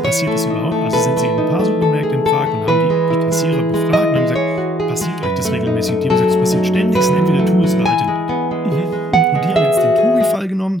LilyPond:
\new Staff \with { instrumentName = "Nylon-string guitar" } { \time 3/4 \key e \major \tempo 4 = 70 << { cis''4 b'4 r4 | b'4. dis''8 cis''4 | b'4 a'4 b'4 | gis''4. fis''8 e''4 | } \\ { e16 a16 dis'16 a16 a'16 a16 dis'16 a16 a'16 gis'16 a'16 a16 | e16 gis16 e'16 gis16 gis'16 gis16 e'16 gis16 gis'16 fis'16 gis'16 gis16 | fis,16 a16 dis'16 a16 fis16 a16 dis'16 a16 fis16 e16 a16 fis16 | e16 gis16 b16 gis16 gis'16 gis16 b16 gis16 gis'16 fis'16 gis'16 gis16 | } >> }